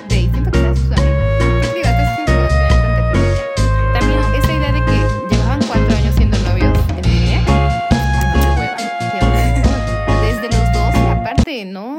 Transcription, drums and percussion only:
0.10 closed hi-hat
0.54 closed hi-hat
0.76 closed hi-hat
0.96 kick, cross-stick, closed hi-hat
1.40 closed hi-hat
1.62 cross-stick, closed hi-hat
1.83 closed hi-hat
2.27 closed hi-hat
2.49 closed hi-hat
2.70 kick, cross-stick, closed hi-hat
3.14 open hi-hat
3.36 closed hi-hat
3.57 closed hi-hat
4.01 closed hi-hat
4.23 closed hi-hat
4.43 kick, cross-stick, closed hi-hat
4.87 open hi-hat
5.09 closed hi-hat
5.32 snare
5.61 snare
5.90 snare
6.17 kick, mid tom
6.33 snare
6.46 mid tom
6.61 floor tom
6.75 floor tom
6.89 floor tom
7.03 crash
7.26 closed hi-hat
7.47 closed hi-hat
7.70 closed hi-hat
7.91 kick, snare, closed hi-hat
8.13 closed hi-hat
8.35 open hi-hat
8.57 closed hi-hat
8.78 closed hi-hat
9.00 closed hi-hat
9.21 closed hi-hat
9.43 closed hi-hat
9.64 kick, snare, closed hi-hat
9.87 closed hi-hat
10.08 open hi-hat
10.30 closed hi-hat
10.51 closed hi-hat
10.73 closed hi-hat
10.94 closed hi-hat
11.38 kick, snare, closed hi-hat

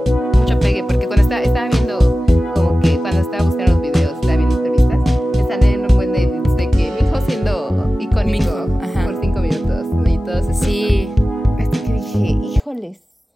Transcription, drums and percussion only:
0.06 closed hi-hat
0.34 kick, closed hi-hat
0.61 snare, closed hi-hat
0.89 closed hi-hat
1.17 kick, closed hi-hat
1.45 closed hi-hat
1.72 snare, clap, closed hi-hat
2.00 kick, closed hi-hat
2.28 kick, closed hi-hat
2.56 closed hi-hat
2.84 snare, closed hi-hat
3.12 closed hi-hat
3.39 closed hi-hat
3.67 kick, closed hi-hat
3.95 snare, clap, closed hi-hat
4.23 closed hi-hat
4.51 closed hi-hat
4.78 kick, closed hi-hat
5.06 snare, closed hi-hat
5.34 closed hi-hat
5.61 kick, closed hi-hat
5.89 kick, closed hi-hat
6.17 high tom
6.45 mid tom
6.59 floor tom
6.73 kick, crash
7.00 kick
7.28 snare
8.12 kick
8.39 snare
9.50 snare
10.06 kick
10.62 snare
10.90 kick
11.17 kick
11.45 kick
11.73 snare
12.56 kick

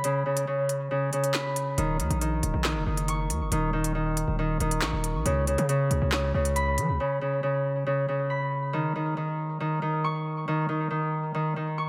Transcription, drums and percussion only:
0.04 closed hi-hat
0.37 closed hi-hat
0.69 closed hi-hat
1.13 closed hi-hat
1.24 closed hi-hat
1.34 snare, clap
1.56 closed hi-hat
1.78 closed hi-hat
2.00 closed hi-hat
2.11 closed hi-hat
2.21 closed hi-hat
2.43 closed hi-hat
2.64 snare, clap
2.97 closed hi-hat
3.08 closed hi-hat
3.30 closed hi-hat
3.52 closed hi-hat
3.84 closed hi-hat
4.17 closed hi-hat
4.60 closed hi-hat
4.71 closed hi-hat
4.82 snare, clap
5.04 closed hi-hat
5.26 closed hi-hat
5.47 closed hi-hat
5.58 closed hi-hat
5.69 closed hi-hat
5.91 closed hi-hat
6.12 snare, clap
6.45 closed hi-hat
6.56 closed hi-hat
6.78 closed hi-hat

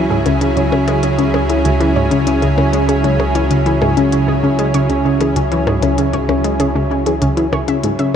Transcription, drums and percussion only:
0.26 closed hi-hat, percussion blips
0.41 closed hi-hat
0.57 closed hi-hat
0.72 percussion blips
0.88 closed hi-hat, percussion blips
1.03 closed hi-hat
1.19 closed hi-hat
1.34 percussion blips
1.50 closed hi-hat
1.65 closed hi-hat
1.81 closed hi-hat
2.11 closed hi-hat
2.27 closed hi-hat
2.42 closed hi-hat
2.58 percussion blips
2.73 closed hi-hat
2.89 closed hi-hat
3.04 closed hi-hat
3.20 percussion blips
3.35 closed hi-hat
3.51 closed hi-hat
3.66 closed hi-hat
3.82 percussion blips
3.97 closed hi-hat
4.12 closed hi-hat
4.59 closed hi-hat
4.74 closed hi-hat
4.90 closed hi-hat
5.21 closed hi-hat, percussion blips
5.36 closed hi-hat
5.52 closed hi-hat
5.67 percussion blips
5.83 closed hi-hat, percussion blips
5.98 closed hi-hat
6.13 closed hi-hat
6.29 percussion blips
6.44 closed hi-hat
6.60 closed hi-hat
7.06 closed hi-hat
7.22 closed hi-hat
7.37 closed hi-hat
7.53 percussion blips
7.68 closed hi-hat
7.84 closed hi-hat
7.99 closed hi-hat

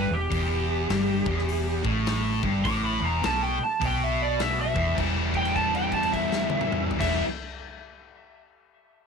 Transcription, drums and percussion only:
0.32 kick, open hi-hat
0.90 snare, open hi-hat
1.26 kick
1.38 snare
1.49 open hi-hat
1.85 kick
2.06 snare, open hi-hat
2.43 kick
2.65 kick, open hi-hat
3.23 snare, open hi-hat
3.82 kick, open hi-hat
4.40 snare, open hi-hat
4.76 kick
4.98 kick, crash
5.34 kick, crash
5.45 crash
5.56 kick, crash
5.75 crash
5.92 kick, crash
6.03 crash
6.14 kick, crash
6.32 snare
6.50 high tom
6.61 mid tom
6.72 mid tom
6.91 floor tom
7.01 kick, snare, crash

